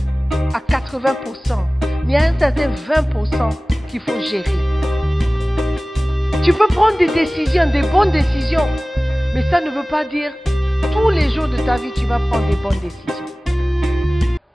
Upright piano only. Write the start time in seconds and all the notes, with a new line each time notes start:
0.32 D#4 G4 C5
1.07 D#4 G4 C5
1.27 G4 C5
1.82 D#4 G4 C5
2.39 G4 C5
2.57 D#4 G4 C5
3.32 D#4 G4 C5
4.07 D#4 G4 C5
4.27 G4 C5
4.83 D#4 G4 C5
5.40 G4 C5
5.58 D#4 G4 C5
6.33 D#4 G4 C5
7.07 D#4 G4 C5
7.27 G4 C5
7.83 D#4 G4 C5
8.40 G4 C5
8.58 D#4 G4 C5
10.83 D#4 G4 C5
11.40 G4 C5
11.58 D#4 G4 C5
12.33 D#4 G4 C5
13.08 D#4 G4 C5
13.28 G4 C5